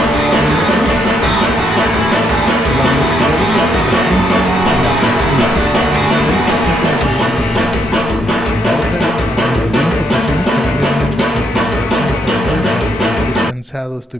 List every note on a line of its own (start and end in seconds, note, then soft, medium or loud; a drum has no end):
0.00 0.12 D3 loud
0.00 0.14 A3 loud
0.00 0.14 D4 loud
0.00 0.30 D4 medium
0.00 0.33 D5 medium
0.04 kick loud
0.13 0.27 D2 medium
0.13 0.31 D3 medium
0.13 0.32 A3 medium
0.13 0.32 D4 medium
0.13 kick loud
0.13 crash medium
0.32 0.46 D2 loud
0.32 0.48 D3 medium
0.32 0.49 A3 loud
0.32 0.48 C#4 medium
0.32 0.50 D4 medium
0.32 0.48 C#5 medium
0.32 snare loud
0.41 kick medium
0.49 0.63 F#2 loud
0.49 0.85 D3 loud
0.49 0.85 A3 loud
0.49 0.60 C#4 medium
0.49 0.86 D4 loud
0.49 0.59 C#5 medium
0.49 kick loud
0.49 crash medium
0.60 0.67 C#5 medium
0.67 0.82 D2 medium
0.67 0.84 D3 medium
0.67 0.85 A3 medium
0.67 0.85 D4 medium
0.67 1.01 D4 medium
0.67 1.02 D5 medium
0.67 snare loud
0.85 1.13 B1 medium
0.85 1.03 D3 medium
0.85 1.03 A3 medium
0.85 1.04 D4 medium
0.85 kick loud
0.85 snare medium
1.04 1.21 D3 medium
1.04 1.21 A3 loud
1.04 1.21 D4 medium
1.04 snare medium
1.22 1.50 A1 medium
1.22 1.56 A2 loud
1.22 1.58 E3 loud
1.22 1.58 A3 loud
1.22 kick loud
1.22 crash loud
1.41 snare loud
1.49 kick medium
1.57 1.72 A1 medium
1.57 1.75 A2 medium
1.57 1.75 E3 loud
1.57 1.76 A3 loud
1.57 1.75 F#4 medium
1.57 1.78 F#5 loud
1.57 kick medium
1.57 crash medium
1.76 1.90 A1 loud
1.76 1.93 A2 medium
1.76 1.93 E3 loud
1.76 1.94 A3 medium
1.76 1.94 E4 medium
1.76 1.95 E5 loud
1.76 snare loud
1.85 kick loud
1.93 2.08 D2 loud
1.93 2.28 A2 loud
1.93 2.28 E3 loud
1.93 2.29 A3 loud
1.93 2.12 E4 medium
1.93 2.14 E5 loud
1.93 kick loud
1.93 crash medium
2.11 2.25 A1 medium
2.11 2.29 A2 medium
2.11 2.30 E3 medium
2.11 2.29 A3 medium
2.11 2.47 D4 medium
2.11 2.51 D5 loud
2.11 snare loud
2.29 2.57 D#2 medium
2.29 2.46 A2 medium
2.29 2.47 E3 medium
2.29 2.48 A3 loud
2.29 kick loud
2.29 crash medium
2.47 2.65 A2 medium
2.47 2.65 E3 loud
2.47 2.66 A3 loud
2.47 2.66 C#4 medium
2.47 2.67 C#5 medium
2.47 snare loud
2.64 2.93 E1 medium
2.64 3.00 E2 loud
2.64 3.01 B2 loud
2.64 3.02 E3 loud
2.64 3.17 E4 medium
2.64 3.17 E5 loud
2.64 kick loud
2.64 crash medium
2.84 snare loud
2.93 kick medium
3.01 3.16 E1 medium
3.01 3.19 E2 medium
3.01 3.19 B2 loud
3.01 3.20 E3 loud
3.01 kick medium
3.01 crash medium
3.20 3.34 E1 loud
3.20 3.37 E2 medium
3.20 3.38 B2 medium
3.20 3.38 E3 medium
3.20 snare loud
3.29 kick medium
3.37 3.52 A1 loud
3.37 3.73 E2 loud
3.37 3.74 B2 loud
3.37 3.75 E3 loud
3.37 kick medium
3.37 crash medium
3.55 3.71 E1 medium
3.55 3.72 E2 medium
3.55 3.73 B2 medium
3.55 3.73 E3 medium
3.55 3.73 G#4 medium
3.55 3.72 G#5 loud
3.55 snare loud
3.72 3.88 G#1 medium
3.72 3.92 E2 medium
3.72 3.92 B2 medium
3.72 3.92 E3 medium
3.72 4.08 F#4 medium
3.72 4.10 F#5 loud
3.72 kick loud
3.72 crash medium
3.92 4.07 F#1 loud
3.92 4.09 F#2 loud
3.92 4.10 C#3 loud
3.92 4.11 F#3 loud
3.92 snare loud
4.10 4.39 F#1 loud
4.10 4.46 F#2 loud
4.10 4.47 C#3 loud
4.10 4.47 F#3 loud
4.10 4.45 A4 medium
4.10 4.44 A5 loud
4.10 kick loud
4.10 crash medium
4.29 snare loud
4.38 kick medium
4.46 4.61 F#1 medium
4.46 4.65 F#2 medium
4.46 4.65 C#3 loud
4.46 4.66 F#3 loud
4.46 4.82 F#4 medium
4.46 4.81 F#5 medium
4.46 kick medium
4.46 crash medium
4.65 4.79 F#1 loud
4.65 4.82 F#2 medium
4.65 4.83 C#3 medium
4.65 4.83 F#3 loud
4.65 snare loud
4.74 kick medium
4.83 4.97 B1 loud
4.83 5.18 F#2 loud
4.83 5.19 C#3 loud
4.83 5.19 F#3 loud
4.83 5.52 E4 medium
4.83 5.52 E5 medium
4.83 kick loud
4.83 crash medium
5.01 5.15 F#1 medium
5.01 5.38 F#2 medium
5.01 5.38 C#3 medium
5.01 5.37 F#3 medium
5.01 snare loud
5.19 5.47 F#1 medium
5.19 5.37 F#2 medium
5.19 5.38 C#3 medium
5.19 5.38 F#3 loud
5.19 kick loud
5.19 crash medium
5.38 5.55 F#2 medium
5.38 5.55 C#3 loud
5.38 5.56 F#3 loud
5.38 snare loud
5.55 5.83 D2 loud
5.55 5.91 D3 loud
5.55 5.92 A3 loud
5.55 5.74 D4 medium
5.55 5.92 D4 loud
5.55 5.75 D5 medium
5.55 kick loud
5.55 crash medium
5.74 6.09 F#4 medium
5.74 6.11 F#5 medium
5.74 snare loud
5.83 kick loud
5.91 6.06 D2 medium
5.91 6.09 D3 medium
5.91 6.09 A3 loud
5.91 6.10 D4 loud
5.91 kick loud
5.91 crash medium
6.10 6.24 D2 medium
6.10 6.27 D3 loud
6.10 6.28 A3 loud
6.10 6.28 D4 loud
6.10 6.28 E4 medium
6.10 6.28 E5 medium
6.10 snare loud
6.19 kick medium
6.27 6.42 E1 medium
6.27 6.63 E2 loud
6.27 6.64 B2 loud
6.27 6.65 E3 loud
6.27 6.47 F#4 medium
6.27 kick loud
6.27 crash medium
6.31 6.47 F#5 medium
6.47 6.61 E1 medium
6.47 6.82 G#4 medium
6.47 6.82 G#5 medium
6.47 snare loud
6.64 6.92 G#1 medium
6.64 6.80 E2 medium
6.64 6.81 B2 medium
6.64 6.82 E3 medium
6.64 kick loud
6.64 snare medium
6.81 6.99 E2 medium
6.81 7.00 B2 loud
6.81 7.00 E3 medium
6.81 snare loud
7.00 7.14 A1 medium
7.00 7.18 A2 medium
7.00 7.18 E3 loud
7.00 7.19 A3 loud
7.00 kick loud
7.00 crash loud
7.18 7.32 A1 medium
7.18 7.35 A2 medium
7.18 7.36 E3 medium
7.18 snare loud
7.36 7.51 A1 medium
7.36 7.53 A2 medium
7.36 7.54 E3 medium
7.36 7.55 A3 loud
7.36 kick loud
7.36 open hi-hat soft
7.55 7.69 F#2 medium
7.55 7.72 A2 medium
7.55 7.72 E3 medium
7.55 snare loud
7.73 8.00 D2 medium
7.73 7.90 A2 loud
7.73 7.90 E3 loud
7.73 7.91 A3 loud
7.73 kick loud
7.73 open hi-hat medium
7.91 8.08 A2 medium
7.91 8.08 E3 medium
7.91 snare loud
8.09 8.26 A2 medium
8.09 8.23 A2 medium
8.09 8.26 E3 medium
8.09 kick loud
8.09 open hi-hat medium
8.27 8.42 A1 medium
8.27 8.44 A2 medium
8.27 8.44 E3 medium
8.27 snare loud
8.45 8.60 A1 medium
8.45 8.63 A2 loud
8.45 8.63 E3 loud
8.45 8.64 A3 loud
8.45 kick loud
8.45 open hi-hat medium
8.64 8.78 A1 medium
8.64 8.80 A2 medium
8.64 8.81 E3 medium
8.64 snare loud
8.81 8.96 A1 medium
8.81 8.99 A2 medium
8.81 9.00 E3 loud
8.81 9.00 A3 medium
8.81 kick loud
8.81 open hi-hat medium
9.00 9.14 A1 medium
9.00 9.17 A2 medium
9.00 9.17 E3 medium
9.00 snare loud
9.18 9.45 A1 medium
9.18 9.36 A2 medium
9.18 9.36 E3 loud
9.18 9.37 A3 loud
9.18 kick loud
9.18 open hi-hat medium
9.37 9.53 A2 medium
9.37 9.54 E3 medium
9.37 snare loud
9.55 9.68 A1 medium
9.55 9.72 A2 medium
9.55 9.72 E3 medium
9.55 kick loud
9.55 open hi-hat medium
9.73 9.91 A1 medium
9.73 9.90 A2 medium
9.73 9.90 E3 medium
9.73 snare loud
9.91 10.05 D2 loud
9.91 10.08 D3 loud
9.91 10.09 A3 loud
9.91 10.09 D4 loud
9.91 kick loud
9.91 open hi-hat medium
10.09 10.23 D2 medium
10.09 10.27 D3 medium
10.09 10.27 A3 medium
10.09 snare loud
10.28 10.41 D2 medium
10.28 10.45 D3 medium
10.28 10.45 A3 loud
10.28 10.46 D4 loud
10.28 kick loud
10.28 open hi-hat medium
10.45 10.59 B2 loud
10.45 10.63 D3 medium
10.45 10.63 A3 medium
10.45 snare loud
10.64 10.90 F#2 medium
10.64 10.81 D3 loud
10.64 10.82 A3 loud
10.64 10.82 D4 loud
10.64 kick loud
10.64 open hi-hat soft
10.82 10.99 D3 medium
10.82 10.99 A3 medium
10.82 snare loud
11.00 11.13 D3 medium
11.00 11.17 D3 medium
11.00 11.17 A3 medium
11.00 kick medium
11.00 open hi-hat medium
11.18 11.32 D2 medium
11.18 11.35 D3 medium
11.18 11.35 A3 medium
11.18 snare loud
11.36 11.50 B1 medium
11.36 11.53 B2 loud
11.36 11.54 F#3 loud
11.36 11.54 B3 loud
11.36 kick loud
11.36 open hi-hat medium
11.55 11.68 B1 medium
11.55 11.71 B2 medium
11.55 11.71 F#3 medium
11.55 snare loud
11.72 11.85 B1 medium
11.72 11.90 B2 medium
11.72 11.90 F#3 medium
11.72 11.91 B3 loud
11.72 kick loud
11.72 open hi-hat medium
11.91 12.04 B1 medium
11.91 12.07 B2 medium
11.91 12.07 F#3 medium
11.91 snare loud
12.08 12.35 B1 medium
12.08 12.26 B2 medium
12.08 12.26 F#3 loud
12.08 12.26 B3 loud
12.08 kick loud
12.08 open hi-hat medium
12.27 12.43 B2 medium
12.27 12.43 F#3 medium
12.27 snare loud
12.45 12.58 B1 medium
12.45 12.61 B2 medium
12.45 12.62 F#3 medium
12.45 kick loud
12.45 snare medium
12.63 12.81 G#1 medium
12.63 12.79 B2 medium
12.63 12.80 F#3 medium
12.63 snare loud
12.81 12.94 A1 medium
12.81 12.98 A2 medium
12.81 12.99 E3 loud
12.81 12.99 A3 loud
12.81 kick loud
12.81 open hi-hat medium
12.99 13.12 A1 loud
12.99 13.16 A2 medium
12.99 13.16 E3 medium
12.99 snare loud
13.17 13.30 A1 medium
13.17 13.34 A2 loud
13.17 13.35 E3 medium
13.17 13.35 A3 loud
13.17 kick loud
13.17 open hi-hat medium
13.35 13.49 F#2 loud
13.35 13.51 A2 medium
13.35 13.51 E3 medium
13.35 snare loud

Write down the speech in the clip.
mal en otros? La honestidad de nuestro paciente y la apertura. Con ese paciente nos va a ir muy bien. La otra, en algunas ocasiones también es mi responsabilidad como terapeuta, que estoy cansado, estoy